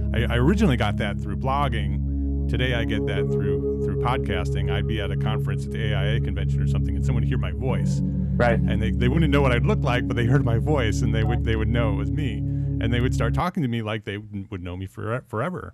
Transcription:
0.00 0.65 C#2 medium
0.00 0.64 G#2 medium
0.00 13.40 G#3 medium
0.00 13.40 E4 medium
0.63 13.40 C#2 medium
0.63 13.40 G#2 medium
0.63 13.40 C#3 medium
3.17 9.19 G#4 medium
7.69 13.40 F#3 medium

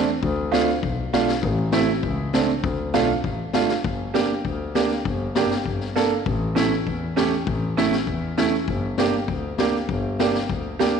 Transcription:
0.23 0.59 D2 loud
0.23 kick medium
0.51 0.67 A3 medium
0.51 0.68 D4 medium
0.51 0.67 F4 medium
0.51 snare medium
0.69 snare soft
0.82 1.19 B1 medium
0.82 kick medium
1.13 1.28 A3 medium
1.13 1.28 D4 medium
1.13 1.28 F4 medium
1.13 snare medium
1.28 snare medium
1.42 1.79 A1 loud
1.42 kick medium
1.72 1.88 A3 medium
1.72 1.88 C4 medium
1.72 1.88 E4 medium
1.72 snare loud
1.88 snare soft
2.03 2.39 C#2 loud
2.03 kick medium
2.33 2.49 A3 medium
2.33 2.49 C4 medium
2.33 2.49 D4 medium
2.33 snare medium
2.63 2.81 D2 loud
2.63 kick medium
2.94 3.21 B1 medium
2.94 3.09 A3 medium
2.94 3.09 D4 medium
2.94 3.09 F4 medium
2.94 snare medium
3.24 3.51 A1 medium
3.24 kick medium
3.53 3.81 G#1 medium
3.53 3.69 A3 medium
3.53 3.70 D4 medium
3.53 3.70 F4 medium
3.53 snare medium
3.69 snare medium
3.84 4.20 G1 medium
3.84 kick medium
4.14 4.30 A#3 medium
4.14 4.29 D4 medium
4.14 4.29 G4 medium
4.14 snare medium
4.44 4.81 D2 medium
4.44 kick medium
4.75 4.91 A#3 medium
4.75 4.90 D4 medium
4.75 4.90 G4 medium
4.75 snare medium
4.90 snare soft
5.05 5.41 G1 loud
5.05 kick medium
5.35 5.51 A#3 medium
5.35 5.51 D4 medium
5.35 5.51 G4 medium
5.35 snare medium
5.51 snare soft
5.65 6.02 G1 medium
5.65 kick medium
5.81 snare soft
5.96 6.11 A#3 medium
5.96 6.11 D4 medium
5.96 6.11 A4 medium
5.96 snare medium
6.26 6.62 A1 loud
6.26 kick medium
6.55 6.71 A3 medium
6.55 6.71 C#4 medium
6.55 6.71 E4 medium
6.55 snare medium
6.86 7.23 E2 medium
6.86 kick soft
7.16 7.32 A3 medium
7.16 7.32 C#4 medium
7.16 7.32 G4 medium
7.16 snare medium
7.33 snare soft
7.47 7.83 A1 loud
7.47 kick medium
7.77 7.93 A3 medium
7.77 7.92 C#4 medium
7.77 7.92 E4 medium
7.77 snare medium
7.92 snare medium
8.07 8.43 E2 medium
8.07 kick medium
8.38 8.53 A3 medium
8.38 8.53 C#4 medium
8.38 8.53 E4 medium
8.38 snare medium
8.53 snare soft
8.68 9.04 G1 loud
8.68 kick medium
8.98 9.14 A#3 medium
8.98 9.14 D4 medium
8.98 9.14 G4 medium
8.98 snare medium
9.28 9.64 D2 medium
9.28 kick medium
9.58 9.74 A#3 medium
9.58 9.74 D4 medium
9.58 9.74 G4 medium
9.58 snare medium
9.73 snare soft
9.88 10.25 G1 loud
9.88 kick medium
10.19 10.35 A#3 medium
10.19 10.35 D4 medium
10.19 10.35 G4 medium
10.19 snare medium
10.35 snare medium
10.49 10.86 D2 medium
10.49 kick medium
10.79 10.95 A#3 medium
10.79 10.95 D4 medium
10.79 10.95 G4 medium
10.79 snare medium

